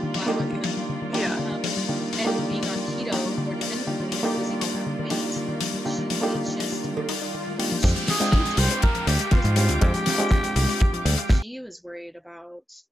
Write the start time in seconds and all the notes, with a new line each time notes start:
Already playing: D#3 G3 A#3 D4 D#4 F4 G4 D5
0.03 D#3
0.14 F3, open hi-hat
0.27 G3 A#3 D4 D#4 F4 G4, cowbell
0.40 D3
0.52 D#3
0.64 F3, open hi-hat
0.77 G3
0.89 D3
1.02 D#3
1.13 F3 A#3 D4 D#4 F4 G4, open hi-hat
1.27 G3
1.39 D3
1.52 D#3
1.64 F3, open hi-hat
1.77 G3
1.88 D3 A#3 D4 D#4 F4 G4
2.01 D#3
2.13 F3, open hi-hat
2.25 G3 A#3 D4 D#4 F4 G4, cowbell
2.38 D3
2.51 D#3
2.63 F3, open hi-hat
2.76 G3
2.88 D3
3.00 D#3
3.12 F3 A#3 D4 D#4 F4 G4, open hi-hat
3.25 G3
3.38 D3
3.50 D#3
3.61 F3, open hi-hat
3.75 G3
3.87 D3 A#3 D4 D#4 F4 G4
4.00 D#3
4.12 F3, open hi-hat
4.23 G3 A#3 D4 D#4 F4 G4, cowbell
4.37 D3
4.50 D#3
4.61 F3, open hi-hat
4.74 G3
4.86 D3
4.99 D#3
5.09 F3 A#3 D4 D#4 F4 G4, open hi-hat
5.24 G3
5.36 D3
5.48 D#3
5.61 F3, open hi-hat
5.74 G3
5.85 D3 A#3 D4 D#4 F4 G4
5.98 D#3
6.10 F3, open hi-hat
6.21 G3 A#3 D4 D#4 F4 G4, cowbell
6.35 D3
6.48 D#3
6.60 F3, open hi-hat
6.72 G3
6.84 D3, swell
6.97 D#3, cowbell
7.09 D#4, open hi-hat
7.22 D#4
7.34 D#3
7.47 D#3
7.59 G3 A#3 D4 D#4 F4 G4, open hi-hat
7.72 F3
7.83 F2 D3 G#3 C4 D4 F4 G4 F5 G5 D6, kick, closed hi-hat, downlifter, shaker
7.96 F3, closed hi-hat, shaker
8.08 G3 G#4, snare, open hi-hat, shaker
8.20 G#3 C4 D4 F4 G5, closed hi-hat, shaker
8.32 D3, kick, snare, closed hi-hat
8.46 F3, closed hi-hat, shaker
8.57 C2 G3 C5, open hi-hat, shaker
8.71 G#3, closed hi-hat, shaker
8.82 D3 A#4, kick, closed hi-hat, shaker
8.95 F3, closed hi-hat
9.07 D2 G3 G4, open hi-hat, shaker
9.19 G#3, closed hi-hat, shaker
9.31 D3 F4, kick, snare, closed hi-hat, shaker
9.44 G#2 F3, closed hi-hat
9.56 G3 G#3 C4 D4 F4 G4, open hi-hat, shaker
9.69 D2 G#3, closed hi-hat, shaker
9.81 F2 D3 G#3 C4 D4 F4 G4, kick, closed hi-hat, shaker
9.94 F3, closed hi-hat, shaker
10.06 G3, snare, open hi-hat, shaker
10.18 G#3 C4 D4 F4 G4, closed hi-hat, shaker
10.31 D3, kick, snare, closed hi-hat, shaker
10.44 F3, closed hi-hat, shaker
10.56 C2 G3, open hi-hat, shaker
10.68 G#3, open hi-hat, shaker
10.80 D3, kick, closed hi-hat, shaker
10.93 F3, closed hi-hat
11.05 D2 G3, open hi-hat, shaker
11.18 G#3, closed hi-hat, shaker
11.29 D3, kick, snare, closed hi-hat, shaker